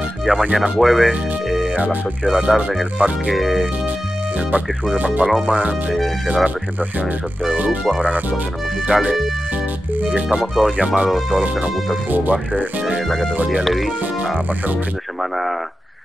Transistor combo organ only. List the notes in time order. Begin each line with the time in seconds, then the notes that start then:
0.49 A#3 D#4 G4
1.13 A#3 D#4 G4
1.77 A#3 D#4 G4 G5
2.43 C4 D#4 G4
3.07 C4 D#4 G4
3.71 C4 D#4 G4
4.36 C4 D#4 G4
5.01 C4 D#4 G4
5.65 C4 D#4 G4
6.30 C4 D#4 G4
6.94 C4 D#4 G4
7.59 B3 D4 G4
8.24 B3 D4 G4
8.87 B3 D4 G4
9.52 B3 D4 G4
10.16 A#3 D#4 G4
10.81 A#3 D#4 G4
11.45 C4 D#4 G4
12.09 C4 D#4 G4
12.57 C4 D#4 G#4
12.73 C4 D#4 G#4
13.38 C4 D#4 G#4
13.86 D4 F4 A#4
14.02 D4 F4 A#4
14.66 D4 F4 A#4